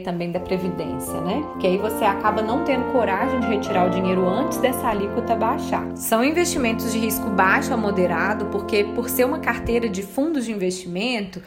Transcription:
0.36 tuba F2, french horn C4, flugelhorn F4, trumpet A4
0.60 tuba F2, french horn C4, flugelhorn F4
0.83 tuba F2, french horn C4, trombone C4, flugelhorn F4
1.07 tuba F2, french horn C4, flugelhorn F4, trumpet D5
1.30 tuba F2, french horn C4, flugelhorn F4, trumpet C5
1.54 tuba F2, french horn C4, flugelhorn F4
1.78 tuba F2, french horn A#3, trombone D4, flugelhorn D4, trumpet A#4
2.02 tuba F2, french horn A#3, flugelhorn D4
2.25 tuba F2, french horn A#3, flugelhorn D4, trombone F4, trumpet A4
2.48 tuba F2, french horn A#3, flugelhorn D4, trumpet A#4
2.71 tuba F2, french horn A#3, flugelhorn D4, trombone D4
2.95 tuba F2, french horn A#3, flugelhorn D4
3.18 tuba F2, french horn A3, trombone C4, flugelhorn C4, trumpet C5
3.41 trumpet F5
3.66 tuba A#1, french horn A#3, trombone D4, flugelhorn D4, trumpet E5
4.04 trumpet D5
4.14 tuba C2, french horn A#3, trombone E4, flugelhorn E4, trumpet C5
4.40 flugelhorn D4
4.54 trumpet G4
4.66 tuba F2, french horn A3, flugelhorn C4, trumpet F4, trombone F4
6.24 tuba F2, trombone F3, french horn A3, flugelhorn C4, trumpet F4

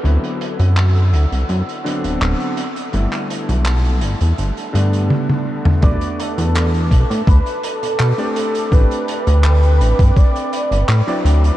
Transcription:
Already playing: ambient pad A4 F#5 E6
0.03 analog synth bass D2, electric grand piano D3 F#3 B3 C4 E4, closed hi-hat
0.24 closed hi-hat
0.41 closed hi-hat
0.59 analog synth bass F#2, closed hi-hat
0.77 clap, closed hi-hat
0.95 closed hi-hat
1.13 analog synth bass D2, closed hi-hat
1.32 analog synth bass C2, closed hi-hat
1.49 analog synth bass F#2, closed hi-hat
1.69 closed hi-hat
1.84 electric grand piano D3 F#3 B3 C4 D4, closed hi-hat
2.04 analog synth bass D1, closed hi-hat
2.21 analog synth bass D1, clap, closed hi-hat
2.40 closed hi-hat
2.57 ambient pad A5, closed hi-hat
2.76 closed hi-hat
2.92 analog synth bass G1, electric grand piano D3 G3 A3 B3 E4, closed hi-hat
3.12 clap, closed hi-hat
3.30 closed hi-hat
3.49 analog synth bass B1, closed hi-hat
3.65 clap, closed hi-hat
3.85 closed hi-hat
4.01 analog synth bass G1, closed hi-hat
4.21 analog synth bass E2, closed hi-hat
4.38 analog synth bass G1, closed hi-hat
4.57 closed hi-hat
4.73 analog synth bass G2, electric grand piano D3 G3 A3 B3 D4, closed hi-hat
4.93 closed hi-hat
5.10 high tom
5.29 high tom
5.65 mid tom
5.81 analog synth bass B1, electric grand piano A3 B3 D4 F#4 B4, ambient pad B4 A5 D6, soft synth lead D5, kick, closed hi-hat
6.01 closed hi-hat
6.19 soft synth lead A4, closed hi-hat
6.38 analog synth bass E2, closed hi-hat
6.55 clap, closed hi-hat
6.74 closed hi-hat
6.91 analog synth bass B1, kick, closed hi-hat
7.10 analog synth bass A2, closed hi-hat
7.27 analog synth bass D2, soft synth lead B4, kick, closed hi-hat
7.46 closed hi-hat
7.64 soft synth lead A4, closed hi-hat
7.83 analog synth bass B2, closed hi-hat
8.00 analog synth bass B2, clap, closed hi-hat
8.18 electric grand piano A3 C4 D4 G4 D5, closed hi-hat
8.36 ambient pad C4 G5 B5, soft synth lead A4, closed hi-hat
8.55 closed hi-hat
8.70 analog synth bass A1, electric grand piano A3 C4 D4 G4 B4, soft synth lead B4, kick, closed hi-hat
8.91 closed hi-hat
9.08 closed hi-hat
9.27 analog synth bass D2, closed hi-hat
9.44 clap, closed hi-hat
9.63 closed hi-hat
9.81 analog synth bass A1, closed hi-hat
9.99 analog synth bass G2, kick, closed hi-hat
10.17 soft synth lead D5, kick, closed hi-hat
10.36 closed hi-hat
10.53 closed hi-hat
10.71 analog synth bass G1, closed hi-hat
10.88 analog synth bass A2, clap, closed hi-hat
11.07 electric grand piano F#3 C4 D4 E4 D5, closed hi-hat
11.25 analog synth bass D2, ambient pad F#5 B5 E6, closed hi-hat
11.44 closed hi-hat

